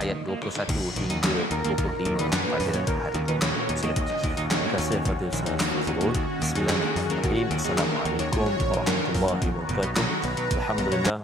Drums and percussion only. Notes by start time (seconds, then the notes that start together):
0.01 closed hi-hat
0.42 high tom
0.55 mid tom
0.69 kick, closed hi-hat, crash
0.96 closed hi-hat
1.10 closed hi-hat
1.24 snare, clap, closed hi-hat
1.51 closed hi-hat
1.64 closed hi-hat
1.78 kick, closed hi-hat
2.05 closed hi-hat
2.19 closed hi-hat
2.33 snare, clap, closed hi-hat
2.60 open hi-hat
2.74 closed hi-hat
2.87 kick, closed hi-hat
3.14 closed hi-hat
3.28 closed hi-hat
3.42 snare, clap, closed hi-hat
3.69 closed hi-hat
3.83 closed hi-hat
3.96 kick, closed hi-hat
4.10 snare
4.24 kick, closed hi-hat
4.37 closed hi-hat
4.51 snare, clap, closed hi-hat
4.78 open hi-hat
4.92 closed hi-hat
5.05 kick, closed hi-hat
5.33 closed hi-hat
5.46 closed hi-hat
5.60 snare, clap, closed hi-hat
5.87 closed hi-hat
6.01 closed hi-hat
6.15 kick, closed hi-hat
6.42 closed hi-hat
6.55 closed hi-hat
6.69 snare, clap, closed hi-hat
6.96 open hi-hat
7.10 closed hi-hat
7.24 kick, closed hi-hat
7.51 closed hi-hat
7.64 closed hi-hat
7.78 snare, clap, closed hi-hat
8.05 closed hi-hat
8.19 closed hi-hat
8.33 kick, closed hi-hat
8.46 snare
8.60 kick, closed hi-hat
8.74 closed hi-hat
8.87 snare, clap, closed hi-hat
9.15 kick, open hi-hat
9.28 closed hi-hat
9.42 kick, closed hi-hat
9.69 closed hi-hat
9.83 closed hi-hat
9.96 snare, clap, closed hi-hat
10.24 closed hi-hat
10.37 closed hi-hat
10.51 kick, closed hi-hat
10.78 closed hi-hat
10.92 closed hi-hat
11.05 snare, clap, closed hi-hat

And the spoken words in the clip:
ayat 21 hingga 25 pada hari ini. Silakan Ustaz. Terima kasih Al-Fadhil Ustaz Fazrul. Bismillahirrahmanirrahim. Assalamualaikum warahmatullahi wabarakatuh. Alhamdulillah